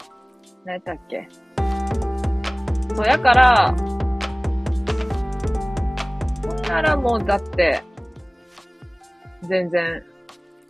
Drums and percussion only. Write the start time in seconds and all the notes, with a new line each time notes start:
1.58 kick, closed hi-hat
1.80 closed hi-hat
1.87 kick, closed hi-hat
1.94 closed hi-hat
2.02 closed hi-hat
2.24 kick, closed hi-hat
2.46 clap, closed hi-hat
2.68 kick, closed hi-hat
2.75 closed hi-hat
2.83 closed hi-hat
2.90 closed hi-hat
2.97 closed hi-hat
3.05 closed hi-hat
3.12 clap
3.34 kick, closed hi-hat
3.56 closed hi-hat
3.67 kick
3.78 closed hi-hat
4.00 kick
4.22 clap, closed hi-hat
4.44 kick, closed hi-hat
4.67 kick, closed hi-hat
4.89 kick, clap, open hi-hat
5.00 clap
5.11 kick, closed hi-hat
5.33 closed hi-hat
5.40 kick, closed hi-hat
5.47 closed hi-hat
5.55 closed hi-hat
5.77 kick, closed hi-hat
5.99 clap, closed hi-hat
6.21 kick, closed hi-hat
6.28 closed hi-hat
6.36 closed hi-hat
6.43 closed hi-hat
6.50 closed hi-hat
6.58 closed hi-hat
6.65 clap
6.87 kick, closed hi-hat
7.09 closed hi-hat
7.20 kick
7.31 closed hi-hat
7.39 closed hi-hat
7.46 closed hi-hat
7.53 kick
7.75 clap, closed hi-hat
7.97 kick, closed hi-hat
8.05 closed hi-hat
8.12 closed hi-hat
8.19 kick, closed hi-hat
8.27 closed hi-hat
8.34 closed hi-hat
8.41 kick, clap, open hi-hat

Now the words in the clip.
何やったっけ。そう、やから、ほんならもうだって、全然、